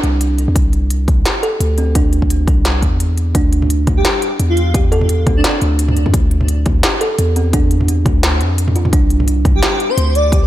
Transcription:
0.03 0.47 C2 medium
0.03 closed hi-hat soft
0.21 closed hi-hat medium
0.38 closed hi-hat soft
0.48 0.55 E2 loud
0.56 1.07 C2 medium
0.56 kick loud
0.56 closed hi-hat medium
0.73 closed hi-hat soft
0.90 closed hi-hat medium
1.08 1.24 C2 loud
1.08 kick loud
1.08 closed hi-hat soft
1.25 1.42 G4 medium
1.25 snare loud
1.25 closed hi-hat medium
1.43 1.60 A4 loud
1.43 closed hi-hat soft
1.60 2.47 D2 loud
1.60 closed hi-hat medium
1.78 1.95 C4 medium
1.78 closed hi-hat soft
1.95 2.12 D4 medium
1.95 kick loud
1.95 closed hi-hat medium
2.13 closed hi-hat soft
2.22 kick medium
2.30 closed hi-hat medium
2.48 2.84 C2 loud
2.48 kick loud
2.48 closed hi-hat soft
2.65 snare loud
2.65 closed hi-hat medium
2.82 3.34 E2 medium
2.82 kick medium
2.82 closed hi-hat soft
3.00 closed hi-hat medium
3.18 closed hi-hat soft
3.35 3.86 D2 medium
3.35 3.52 D4 medium
3.35 kick loud
3.35 closed hi-hat medium
3.53 closed hi-hat soft
3.62 mid tom medium
3.70 closed hi-hat medium
3.87 4.03 D2 loud
3.87 kick loud
3.87 closed hi-hat soft
3.87 mid tom medium
3.97 4.32 G4 medium
4.05 snare loud
4.05 closed hi-hat medium
4.22 closed hi-hat soft
4.40 5.26 E2 loud
4.40 closed hi-hat medium
4.50 4.70 F4 medium
4.57 closed hi-hat soft
4.74 4.91 G4 medium
4.74 kick loud
4.74 closed hi-hat medium
4.92 5.09 A4 loud
4.92 closed hi-hat soft
5.01 mid tom medium
5.09 closed hi-hat medium
5.27 5.43 D2 loud
5.27 5.43 C4 medium
5.27 kick loud
5.27 closed hi-hat soft
5.27 mid tom soft
5.37 5.42 D4 medium
5.44 5.61 D4 medium
5.44 5.51 D4 medium
5.44 snare loud
5.44 closed hi-hat medium
5.61 6.05 D2 medium
5.61 closed hi-hat soft
5.79 closed hi-hat medium
5.88 mid tom medium
5.97 closed hi-hat soft
6.06 6.13 F2 loud
6.06 mid tom medium
6.14 6.65 D2 medium
6.14 kick loud
6.14 closed hi-hat medium
6.31 closed hi-hat soft
6.41 mid tom medium
6.48 closed hi-hat medium
6.66 6.82 D2 loud
6.66 kick loud
6.66 closed hi-hat soft
6.66 mid tom soft
6.83 7.01 G4 medium
6.83 snare loud
6.83 closed hi-hat medium
7.01 7.18 A4 loud
7.01 closed hi-hat soft
7.19 8.05 E2 loud
7.19 closed hi-hat medium
7.36 7.53 C4 medium
7.36 closed hi-hat soft
7.53 7.70 D4 medium
7.53 kick loud
7.53 closed hi-hat medium
7.71 closed hi-hat soft
7.81 mid tom soft
7.88 closed hi-hat medium
8.06 8.42 D2 loud
8.06 kick loud
8.06 closed hi-hat soft
8.06 mid tom soft
8.23 snare loud
8.23 closed hi-hat medium
8.41 8.92 F2 medium
8.41 closed hi-hat soft
8.58 closed hi-hat medium
8.68 mid tom medium
8.76 8.92 F4 medium
8.76 closed hi-hat soft
8.85 mid tom medium
8.93 9.44 C2 loud
8.93 9.10 D4 medium
8.93 kick loud
8.93 closed hi-hat medium
9.10 closed hi-hat soft
9.20 mid tom soft
9.28 closed hi-hat medium
9.45 9.61 C2 loud
9.45 kick loud
9.45 closed hi-hat soft
9.45 mid tom soft
9.55 9.89 G4 medium
9.63 snare loud
9.63 closed hi-hat medium
9.80 closed hi-hat soft
9.89 10.10 C5 medium
9.97 10.46 D2 loud
9.97 closed hi-hat medium
10.15 10.36 D5 medium
10.15 closed hi-hat soft
10.32 10.46 G4 medium
10.32 kick loud
10.32 closed hi-hat medium

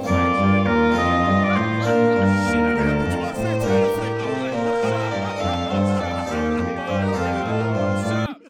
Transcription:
0.03 0.36 F2 medium
0.03 0.34 A#3 medium
0.03 0.92 F4 medium
0.03 1.86 F4 medium
0.03 0.93 A#4 medium
0.03 0.68 D5 loud
0.08 0.34 F2 medium
0.37 0.68 G2 medium
0.37 0.64 G2 medium
0.66 0.93 D#2 medium
0.66 0.96 D#2 medium
0.66 0.96 A#4 medium
0.92 1.23 C4 medium
0.92 1.82 F4 medium
0.92 1.82 A4 medium
0.96 1.27 F2 medium
0.96 1.23 F2 medium
0.96 1.45 D#5 loud
1.26 1.58 G2 medium
1.26 1.53 G2 medium
1.44 1.57 D5 medium
1.56 1.83 A2 medium
1.56 1.88 A2 medium
1.56 1.85 C5 medium
1.82 3.59 D4 medium
1.82 3.60 F4 medium
1.82 3.61 A#4 medium
1.82 3.32 A#4 medium
1.86 2.16 A#2 medium
1.86 2.13 A#2 medium
1.86 2.74 D4 medium
2.16 2.43 G2 medium
2.16 2.45 G2 medium
2.47 2.73 D#2 medium
2.47 2.75 D#2 medium
2.76 3.05 D2 medium
2.76 3.02 D2 medium
2.76 3.32 A4 medium
3.06 3.14 F2 medium
3.06 3.32 F2 medium
3.35 3.64 A2 medium
3.35 3.62 A2 medium
3.35 3.65 C5 medium
3.60 3.91 D4 soft
3.60 5.36 G4 soft
3.60 5.36 A#4 soft
3.60 4.23 A#4 medium
3.64 3.92 G2 soft
3.64 3.73 G2 medium
3.64 4.49 G4 medium
3.94 4.23 A2 soft
3.94 4.21 A2 soft
4.23 4.52 C3 soft
4.23 4.51 C3 soft
4.23 4.38 A4 medium
4.39 4.55 C5 medium
4.52 4.79 A#2 soft
4.52 4.61 A#2 medium
4.52 4.82 A#4 medium
4.52 5.40 A#4 medium
4.83 5.11 A2 soft
4.83 5.09 A2 soft
4.83 5.10 C5 medium
5.11 5.38 G2 soft
5.11 5.20 G2 soft
5.11 5.17 D5 medium
5.26 5.42 D#5 medium
5.36 6.24 D4 soft
5.36 6.25 A4 soft
5.40 5.67 F2 soft
5.40 5.69 F2 medium
5.40 6.27 A4 medium
5.40 5.73 F5 medium
5.70 5.99 G2 medium
5.70 5.97 G2 soft
5.70 6.01 C5 medium
5.99 6.26 F2 soft
5.99 6.29 F2 medium
5.99 6.29 D5 medium
6.25 7.12 D#4 soft
6.25 7.12 G4 soft
6.25 7.13 C5 soft
6.29 6.55 D#2 soft
6.29 6.58 D#2 medium
6.29 7.15 G4 medium
6.58 6.66 F2 medium
6.58 6.85 F2 soft
6.86 7.15 G2 medium
6.86 7.14 G2 soft
6.86 7.00 C5 medium
7.01 7.17 A#4 medium
7.13 7.44 F2 medium
7.13 7.43 F2 soft
7.13 7.71 C4 soft
7.13 8.26 F4 soft
7.13 8.26 A4 soft
7.13 7.31 A4 medium
7.17 8.26 F4 medium
7.31 7.45 G4 medium
7.45 7.75 A2 medium
7.45 7.72 A2 soft
7.45 7.61 A4 medium
7.60 7.73 A#4 medium
7.73 8.04 G2 medium
7.73 8.01 G2 soft
7.73 8.02 C5 medium
8.02 8.26 A2 medium
8.02 8.26 A2 soft
8.02 8.26 D5 medium

